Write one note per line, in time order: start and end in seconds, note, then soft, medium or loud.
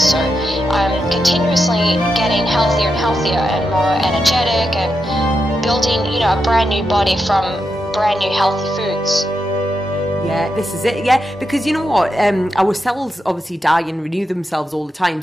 0.00 0.52 C2 medium
0.00 0.52 C3 loud
0.00 0.96 C4 medium
0.00 0.97 D#4 medium
0.00 0.98 G4 medium
0.00 0.28 C5 loud
0.00 0.08 D#5 loud
0.00 0.27 C6 loud
0.04 0.48 C3 medium
0.04 1.02 D#4 medium
0.27 0.52 A4 loud
0.27 0.54 C5 medium
0.27 0.52 A5 loud
0.52 1.00 C2 medium
0.52 1.00 C2 loud
0.52 0.98 C2 medium
0.52 0.88 A#4 medium
0.52 0.88 D5 loud
0.52 0.89 A#5 loud
0.89 1.01 C5 loud
0.89 1.01 D#5 medium
0.89 1.01 C6 loud
0.98 1.50 F1 loud
0.98 1.50 F2 medium
0.98 1.95 C4 medium
0.98 1.96 D#4 medium
0.98 1.96 F4 medium
0.98 1.51 F4 medium
0.98 1.37 A4 medium
0.98 1.37 C5 loud
0.98 1.37 A5 loud
1.02 1.47 F2 medium
1.38 1.50 A#4 medium
1.38 1.50 D5 medium
1.38 1.50 A#5 loud
1.50 2.00 F2 medium
1.50 1.99 F3 medium
1.50 1.96 F3 medium
1.50 2.00 D#4 medium
1.50 1.59 C5 loud
1.50 1.74 D#5 loud
1.50 1.74 C6 loud
1.75 1.99 C5 loud
1.75 1.99 D#5 loud
1.75 1.99 C6 loud
1.96 2.49 A#2 loud
1.96 2.93 A#3 medium
1.96 2.94 D4 medium
1.96 2.48 D4 medium
1.96 2.95 F4 medium
1.96 2.24 F5 loud
2.00 2.49 A#1 loud
2.00 2.45 A#2 medium
2.00 2.24 D5 loud
2.00 2.24 D6 loud
2.24 2.49 A#4 loud
2.24 2.30 E5 medium
2.24 2.49 A#5 loud
2.29 2.49 D5 medium
2.48 2.97 D2 medium
2.48 2.94 D3 medium
2.48 2.97 D3 medium
2.48 2.98 F4 medium
2.48 2.85 C5 loud
2.48 2.85 D#5 loud
2.48 2.86 C6 loud
2.86 2.98 D5 medium
2.86 3.00 F5 medium
2.86 2.99 D6 medium
2.94 3.94 A#3 medium
2.94 3.95 D#4 medium
2.94 3.96 G4 medium
2.98 3.44 D#2 medium
2.98 3.48 D#2 loud
2.98 3.49 D#2 loud
2.98 3.48 D#4 medium
2.98 3.35 G4 medium
2.98 3.38 A#4 loud
2.98 3.35 G5 loud
3.36 3.49 A4 medium
3.36 3.48 C5 medium
3.36 3.41 A5 loud
3.48 3.99 G1 medium
3.48 3.96 G2 medium
3.48 3.99 G2 loud
3.48 3.99 D4 medium
3.48 3.73 A#4 medium
3.48 3.75 D#5 loud
3.48 3.56 A#5 loud
3.73 3.99 A#4 loud
3.73 3.99 D5 medium
3.73 3.99 A#5 loud
3.95 5.00 A3 medium
3.95 5.01 G4 medium
3.95 5.02 A4 medium
3.99 4.51 E1 medium
3.99 4.51 E2 medium
3.99 4.48 E2 medium
3.99 4.51 C#4 medium
3.99 4.39 C#5 loud
3.99 4.38 E5 loud
3.99 4.38 C#6 loud
4.39 4.53 B4 medium
4.39 4.52 D5 medium
4.39 4.52 B5 loud
4.51 5.04 E2 medium
4.51 5.05 E3 medium
4.51 5.02 E3 medium
4.51 5.05 C#4 medium
4.51 4.79 A4 medium
4.51 4.59 C#5 loud
4.51 4.78 A5 loud
4.79 4.87 B4 loud
4.79 5.06 D5 medium
4.79 5.06 B5 loud
5.02 5.61 D2 medium
5.02 6.14 A3 medium
5.02 6.15 G4 medium
5.02 6.16 A4 medium
5.02 5.47 C5 medium
5.06 5.58 D2 medium
5.06 5.62 D2 medium
5.06 5.60 D4 medium
5.06 5.47 G5 loud
5.06 5.47 C6 loud
5.47 5.61 A#4 medium
5.47 5.55 D5 medium
5.47 5.62 A#5 loud
5.61 6.18 G1 medium
5.61 6.18 G2 medium
5.61 6.16 G2 medium
5.61 6.18 D4 medium
5.61 6.04 A4 medium
5.61 6.06 C5 medium
5.61 6.04 A5 loud
6.05 6.20 F4 medium
6.05 6.19 A4 medium
6.05 6.20 F5 medium
6.15 6.79 D2 medium
6.15 7.38 C4 medium
6.15 7.39 F#4 medium
6.15 6.80 F#4 medium
6.15 7.39 A4 medium
6.15 6.65 F#5 medium
6.20 6.79 D2 medium
6.20 6.77 D2 medium
6.20 6.64 F#4 medium
6.20 6.66 A4 medium
6.65 6.80 G4 medium
6.65 6.80 A#4 medium
6.65 6.71 G5 medium
6.79 7.44 F#1 medium
6.79 7.44 F#2 medium
6.79 7.40 F#2 medium
6.79 7.17 F#4 medium
6.79 7.44 A4 medium
6.79 7.43 C5 medium
6.79 7.42 A5 medium
7.43 12.33 G1 loud
7.43 12.32 G2 medium
7.43 12.34 G3 medium
7.43 12.33 G4 medium
7.43 12.32 B4 medium
7.43 7.49 E5 medium
7.43 12.33 B5 medium
7.48 12.41 D4 medium
7.48 12.33 D5 medium
7.59 12.48 G4 medium
7.66 12.55 B4 medium
7.73 12.62 G5 medium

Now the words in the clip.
So I'm continuously getting healthier and healthier and more energetic and building, you know, a brand new body from brand new healthy foods. Yeah, this is it. Yeah, because you know what, um, our cells obviously die and renew themselves all the time.